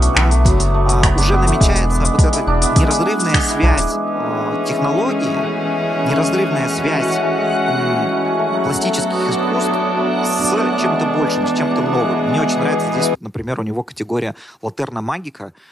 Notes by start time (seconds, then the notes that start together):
Already playing: F#3 A3 B3 E4
0.02 D4, open hi-hat, shaker
0.16 B1 B3, finger snap
0.31 A3, open hi-hat, shaker
0.45 F#1 F#3, kick, open hi-hat, shaker
0.60 open hi-hat, shaker
0.74 A3
0.89 open hi-hat, shaker
1.03 B3, finger snap, kick, open hi-hat, shaker
1.17 D4, open hi-hat, shaker
1.32 B3
1.46 A3, shaker
1.60 E1 G#3, kick, open hi-hat, shaker
1.76 open hi-hat, shaker
1.90 B3
2.05 shaker
2.18 D4, kick, open hi-hat, shaker
2.33 E4, open hi-hat, shaker
2.47 E1 D4
2.62 B3, open hi-hat, shaker
2.76 G#3, kick, open hi-hat, shaker
2.91 open hi-hat, shaker
3.05 D4
3.19 open hi-hat, shaker
3.24 open hi-hat
3.29 open hi-hat
3.34 G#4, finger snap, kick, open hi-hat, shaker
3.39 open hi-hat
3.44 open hi-hat
3.48 E4, open hi-hat, shaker
3.63 B1 D4
3.77 D1 D4, open hi-hat, shaker
3.92 E3 G#3 F#4 F#5
4.04 C#4
4.21 A3 G#4
4.50 C#4
4.64 E4
4.78 C#4
4.92 A3
5.07 G#3
5.36 A3
5.65 C#4
5.79 E4
5.94 C#4
6.08 A3
6.22 G#3
6.51 A3
6.79 C#4
6.94 E4
7.09 C#4
7.23 A3
7.38 G#3
7.67 A3
7.96 C#4
8.11 E4
8.25 C#4
8.39 A3
8.54 F#3
8.70 B3
8.78 A4
8.82 A3
9.12 B3
9.18 D4
9.26 D4
9.40 B3
9.54 A3
9.69 F#3
9.97 A3
10.27 B3
10.41 D4
10.55 B3
10.70 A3
10.84 E3 G#3
11.14 B3
11.42 D4
11.50 G#4
11.57 E4
11.71 D4
11.86 B3
12.00 G#3
12.29 G#3
12.58 B4
12.72 G#4
12.86 B3
13.01 E4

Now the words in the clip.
Да? А, уже намечается вот эта неразрывная связь э, технологии, неразрывная связь э, пластических искусств с чем-то большим, с чем-то новым. Мне очень нравится здесь, вот, например, у него категория латерна магика,